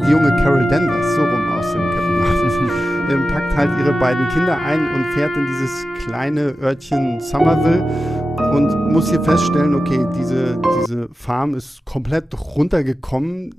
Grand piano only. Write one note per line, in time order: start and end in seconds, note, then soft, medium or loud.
0.02 0.30 A#1 medium
0.30 0.57 F3 medium
0.30 0.57 D4 medium
0.30 0.57 F4 medium
0.59 0.86 F3 soft
0.59 0.86 D4 soft
0.59 0.87 F4 medium
0.87 1.15 F3 medium
0.87 1.16 D4 medium
0.87 1.16 F4 medium
1.18 1.45 F3 medium
1.18 1.46 D4 medium
1.18 1.46 F4 medium
1.48 1.75 F3 medium
1.48 1.76 D4 medium
1.48 1.76 F4 medium
1.77 2.07 F2 medium
2.07 2.35 F3 soft
2.07 2.35 D4 soft
2.07 2.35 F4 soft
2.37 2.66 F3 soft
2.37 2.66 D4 soft
2.37 2.67 F4 soft
2.69 2.97 F3 soft
2.69 2.98 D4 soft
2.69 2.98 F4 soft
3.00 3.29 F3 soft
3.00 3.29 D4 soft
3.00 3.29 F4 soft
3.31 3.57 F3 medium
3.31 3.58 D4 medium
3.31 3.59 F4 medium
3.57 7.33 A#1 medium
3.57 7.34 F3 soft
3.57 7.35 D4 soft
3.57 6.92 F4 soft
6.92 7.38 F4 medium
6.92 7.40 F5 medium
7.39 9.26 D#1 medium
7.39 9.26 D#2 medium
7.39 8.35 F#4 medium
7.39 8.38 F#5 loud
7.64 8.05 D#4 medium
7.90 8.15 F4 medium
8.14 8.53 D#4 medium
8.38 8.77 A#3 medium
8.38 9.27 D#5 medium
8.38 9.30 D#6 loud
8.63 8.86 G#3 medium
8.86 9.21 A#3 medium
9.07 9.30 D#4 medium
9.28 10.86 F2 medium
9.28 10.61 D5 medium
9.28 10.64 D6 loud
9.52 9.88 D4 medium
9.75 9.98 D#4 soft
9.97 10.34 D4 medium
10.19 10.56 F4 medium
10.42 10.65 D#4 soft
10.64 10.86 F4 medium
10.64 10.86 C5 medium
10.64 10.86 C6 loud